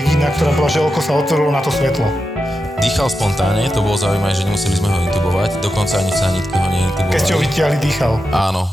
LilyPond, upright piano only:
\new Staff \with { instrumentName = "Upright piano" } { \time 4/4 \key g \lydian \tempo 4 = 143 g''2. r4 | cis''8. cis''8. e''4 e''4. | fis''8. e''8. e''8 cis''4. r8 | d''8. d''8. e''8 e''8 e''4 g''8~ |
g''8 e''8 d''4 e''4. r8 | }